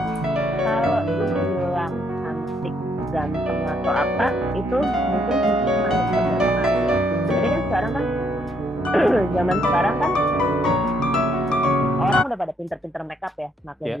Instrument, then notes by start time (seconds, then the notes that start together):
grand piano
Already playing: A1 F#5
0.05 A2
0.21 C#3 E5
0.36 C#4 D5
0.53 F#4
0.59 C#5
0.69 C#4
0.84 G2 E5
1.02 E3
1.07 B4
1.20 B3 G4
1.31 F#2
1.36 C#5
1.57 C#3
1.73 F#3
1.91 A#3
2.09 F#4
2.25 A#3
2.44 F#3
2.62 C#3
2.80 F#3
2.98 B1
3.15 F#2
3.32 F#3 E5
3.46 B3 D5
3.65 F#4
3.82 B3 C#5
3.96 F#3 D5
4.14 F#2
4.20 B4
4.31 F#3
4.41 B1
4.65 B2
4.79 G#3 F#5
4.94 C#4 F5
5.12 G#3
5.28 C#4 D#5
5.43 G#3 F5
5.61 B2
5.67 C#5
5.76 G#3
5.91 A#1 F#5
6.07 F#3
6.13 E5
6.25 C#4 F#4
6.40 B1 D5
6.58 F#3
6.64 E5
6.74 B3 F#4
6.88 F#2 D5
7.10 E3
7.28 A#3 G4 C#5
7.44 B1 C#5
7.64 F#2
7.82 D3
7.99 B3 B4
8.19 F#4
8.37 B3
8.58 D3
8.77 F#2
8.85 F#5 D6 F#6
8.96 D3
9.14 B1
9.31 F#2
9.49 D3 E6
9.63 B3 D5 B5 D6
9.82 F#4
10.00 B3 C#6
10.15 D3 D5 D6
10.33 F#2
10.40 B4 B5
10.49 D3
10.64 A#1 C#5 A#5 C#6
10.83 A#2
10.99 C#3 D6
11.14 C#4 E5 E6
11.33 F#4
11.50 C#4 D6
11.63 C#3 C#5 C#6
11.81 A#2
11.98 C#3
12.12 A1 F#5 C#6 F#6